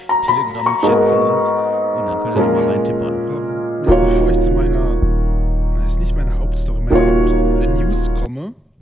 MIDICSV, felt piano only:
0, 0, Header, 1, 2, 480
1, 0, Start_track
1, 0, Key_signature, -6, "minor"
1, 0, Tempo, 759494
1, 535, Time_signature, 4, 2, 24, 8
1, 5219, End_track
2, 0, Start_track
2, 0, Title_t, "Felt piano"
2, 0, Program_c, 0, 0
2, 0, Control_c, 0, 64, 127
2, 0, Note_on_c, 0, 54, 70
2, 0, Note_on_c, 0, 66, 65
2, 0, Note_on_c, 0, 70, 63
2, 0, Note_on_c, 0, 73, 63
2, 0, Note_on_c, 0, 75, 65
2, 0, Note_on_c, 0, 77, 79
2, 58, Note_on_c, 0, 82, 62
2, 171, Note_off_c, 0, 82, 0
2, 178, Note_on_c, 0, 83, 71
2, 264, Note_off_c, 0, 54, 0
2, 267, Note_off_c, 0, 66, 0
2, 270, Note_off_c, 0, 70, 0
2, 274, Note_off_c, 0, 73, 0
2, 277, Note_off_c, 0, 75, 0
2, 280, Note_off_c, 0, 77, 0
2, 405, Note_off_c, 0, 83, 0
2, 419, Note_on_c, 0, 85, 65
2, 522, Note_on_c, 0, 44, 76
2, 529, Note_on_c, 0, 56, 67
2, 538, Note_on_c, 0, 58, 55
2, 542, Control_c, 0, 64, 0
2, 545, Note_on_c, 0, 66, 69
2, 553, Note_on_c, 0, 70, 82
2, 577, Note_off_c, 0, 58, 0
2, 578, Note_on_c, 0, 59, 69
2, 645, Note_off_c, 0, 85, 0
2, 649, Control_c, 0, 64, 127
2, 1469, Note_off_c, 0, 44, 0
2, 1473, Note_off_c, 0, 56, 0
2, 1481, Note_off_c, 0, 66, 0
2, 1483, Note_on_c, 0, 46, 72
2, 1485, Note_off_c, 0, 70, 0
2, 1490, Note_on_c, 0, 56, 63
2, 1498, Note_off_c, 0, 59, 0
2, 1498, Note_on_c, 0, 61, 64
2, 1502, Control_c, 0, 64, 0
2, 1506, Note_on_c, 0, 65, 65
2, 1514, Note_on_c, 0, 70, 81
2, 1599, Control_c, 0, 64, 127
2, 2430, Note_off_c, 0, 46, 0
2, 2433, Note_off_c, 0, 56, 0
2, 2437, Note_off_c, 0, 61, 0
2, 2441, Note_off_c, 0, 65, 0
2, 2442, Note_on_c, 0, 51, 74
2, 2445, Note_off_c, 0, 70, 0
2, 2451, Note_on_c, 0, 58, 70
2, 2459, Note_on_c, 0, 65, 68
2, 2462, Control_c, 0, 64, 0
2, 2467, Note_on_c, 0, 66, 73
2, 2475, Note_on_c, 0, 73, 85
2, 2581, Control_c, 0, 64, 127
2, 4343, Note_off_c, 0, 51, 0
2, 4347, Note_off_c, 0, 58, 0
2, 4352, Note_off_c, 0, 65, 0
2, 4356, Note_off_c, 0, 66, 0
2, 4360, Note_off_c, 0, 73, 0
2, 4363, Note_on_c, 0, 51, 77
2, 4370, Note_on_c, 0, 58, 70
2, 4379, Note_on_c, 0, 65, 75
2, 4387, Note_on_c, 0, 66, 74
2, 4394, Note_on_c, 0, 73, 88
2, 5219, Note_off_c, 0, 51, 0
2, 5219, Note_off_c, 0, 58, 0
2, 5219, Note_off_c, 0, 65, 0
2, 5219, Note_off_c, 0, 66, 0
2, 5219, Note_off_c, 0, 73, 0
2, 5219, End_track
0, 0, End_of_file